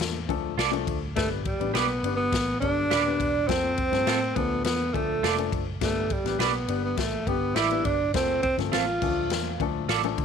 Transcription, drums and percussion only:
0.00 snare, ride
0.29 kick, ride
0.59 snare, ride
0.73 ride
0.87 kick, ride
1.16 kick, snare, ride
1.45 kick, ride
1.61 ride
1.75 snare, ride
2.04 ride
2.32 kick, snare, ride
2.62 kick, ride
2.91 snare, ride
3.20 kick, ride
3.49 kick, snare, ride
3.78 kick, ride
3.93 snare, ride
4.07 snare, ride
4.36 kick, ride
4.65 snare, ride
4.94 kick, ride
5.24 snare, ride
5.38 ride
5.52 kick, ride
5.81 kick, snare, ride
6.10 kick, ride
6.26 snare, ride
6.40 snare, ride
6.68 ride
6.97 kick, snare, ride
7.27 kick, ride
7.56 snare, ride
7.71 ride
7.85 kick, ride
8.14 kick, snare, ride
8.43 kick, ride
8.58 snare, ride
8.73 snare, ride
9.02 kick, crash
9.30 snare, ride
9.60 kick, ride
9.89 snare, ride
10.04 ride
10.18 kick, ride

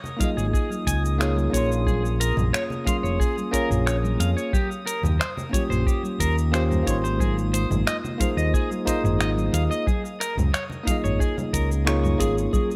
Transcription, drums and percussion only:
0.04 low conga, shaker
0.20 kick, closed hi-hat, high conga, shaker
0.39 shaker
0.53 kick, shaker
0.70 high conga, shaker
0.87 kick, closed hi-hat, shaker
1.05 shaker
1.21 finger snap, shaker
1.36 high conga, shaker
1.53 kick, closed hi-hat, shaker
1.72 shaker
1.87 kick, high conga, shaker
2.05 shaker
2.21 closed hi-hat, shaker
2.37 mid tom, high conga, low conga, shaker
2.54 finger snap, shaker
2.70 low conga, shaker
2.86 kick, closed hi-hat, high conga, shaker
3.05 shaker
3.20 kick, shaker
3.38 high conga, shaker
3.53 kick, closed hi-hat, shaker
3.71 mid tom, shaker
3.87 finger snap, shaker
4.04 high conga, shaker
4.20 closed hi-hat, shaker
4.38 shaker
4.53 kick, high conga, shaker
4.72 shaker
4.87 closed hi-hat, shaker
5.03 mid tom, high conga, low conga, shaker
5.21 finger snap, shaker
5.37 low conga, shaker
5.53 kick, closed hi-hat, high conga, shaker
5.71 mid tom, shaker
5.86 kick, shaker
6.03 high conga, shaker
6.20 kick, closed hi-hat, shaker
6.38 shaker
6.54 finger snap, shaker
6.71 mid tom, high conga, shaker
6.87 kick, closed hi-hat, shaker
7.05 shaker
7.20 kick, high conga, shaker
7.38 shaker
7.54 closed hi-hat, shaker
7.71 mid tom, high conga, low conga, shaker
7.87 finger snap, shaker
8.04 low conga, shaker
8.20 kick, closed hi-hat, high conga, shaker
8.38 shaker
8.54 kick, shaker
8.71 high conga, shaker
8.87 kick, closed hi-hat, shaker
9.05 mid tom, shaker
9.21 finger snap, shaker
9.37 high conga, shaker
9.54 closed hi-hat, shaker
9.72 shaker
9.87 kick, high conga, shaker
10.05 shaker
10.21 finger snap, closed hi-hat, shaker
10.38 mid tom, high conga, low conga, shaker
10.54 finger snap, shaker
10.70 low conga, shaker
10.87 kick, closed hi-hat, high conga, shaker
11.04 mid tom, shaker
11.20 kick, shaker
11.37 high conga, low conga, shaker
11.53 kick, closed hi-hat, shaker
11.72 shaker
11.87 finger snap, shaker
12.04 mid tom, high conga, shaker
12.20 kick, closed hi-hat, shaker
12.38 shaker
12.53 kick, high conga, shaker
12.71 shaker

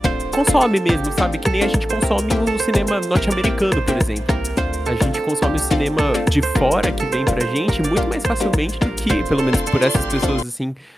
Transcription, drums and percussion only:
0.04 kick, shaker
0.20 shaker
0.33 shaker
0.47 cross-stick, shaker
0.61 shaker
0.76 shaker
0.89 kick, cross-stick, shaker
1.04 shaker
1.18 kick, shaker
1.33 shaker
1.45 kick, cross-stick, shaker
1.61 shaker
1.74 cross-stick, shaker
1.90 shaker
2.03 cross-stick, shaker
2.18 shaker
2.31 kick, shaker
2.47 shaker
2.59 shaker
2.74 cross-stick, shaker
2.87 shaker
3.03 shaker
3.15 kick, shaker
3.31 shaker
3.44 kick, shaker
3.59 shaker
3.72 kick, cross-stick, shaker
3.88 shaker
4.01 cross-stick, shaker
4.16 shaker
4.29 kick, cross-stick, shaker
4.45 shaker
4.57 kick, shaker
4.73 shaker
4.86 shaker
5.00 cross-stick, shaker
5.14 shaker
5.30 shaker
5.42 kick, cross-stick, shaker
5.58 shaker
5.71 kick, shaker
5.86 shaker
5.99 kick, cross-stick, shaker
6.15 shaker
6.27 cross-stick, shaker
6.43 shaker
6.56 cross-stick, shaker
6.71 shaker
6.84 kick, cross-stick, shaker
7.00 shaker
7.12 shaker
7.27 cross-stick, shaker
7.40 shaker
7.56 shaker
7.68 kick, shaker
7.84 shaker
7.97 kick, shaker
8.12 shaker
8.25 kick, cross-stick, shaker
8.41 shaker
8.53 cross-stick, shaker
8.69 shaker
8.82 kick, cross-stick, shaker
8.98 shaker
9.10 kick, shaker
9.26 shaker
9.38 shaker
9.53 cross-stick, shaker
9.67 shaker
9.82 shaker
9.95 kick, cross-stick, shaker
10.10 shaker
10.23 kick, shaker
10.38 shaker

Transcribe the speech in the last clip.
consome mesmo, sabe? Que nem a gente consome o cinema norte-americano, por exemplo. A gente consome o cinema de fora que vem pra gente muito mais facilmente do que, pelo menos por essas pessoas assim